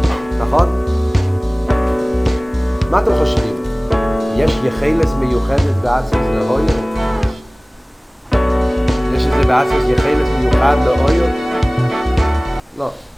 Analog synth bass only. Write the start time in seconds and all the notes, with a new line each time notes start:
Already playing: B1
0.31 A1
0.59 B1
0.87 D2
1.15 F#2
1.42 A1
1.70 B1
2.13 B1
2.53 B1
2.82 A1
3.09 B1
3.64 E1
3.92 F#1
4.35 F#1
4.76 E1
5.03 F#1
5.30 A1
5.58 F#2
5.85 E1
6.13 F#1
6.55 F#1
6.95 F#1
8.33 B1
8.76 A1
8.88 F#1
9.15 B1
9.70 F#1
10.13 A1
10.25 G#1
10.41 A1
10.53 B1
10.95 D2
11.08 B1
11.63 B2
11.78 B2
12.05 B1
12.18 D2
12.46 E1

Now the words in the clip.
נכון? מה אתם חושבים? יש יחילס מיוחדת בעצמוס להויר? יש איזה בעצמוס יחילס מיוחד להויר? לא.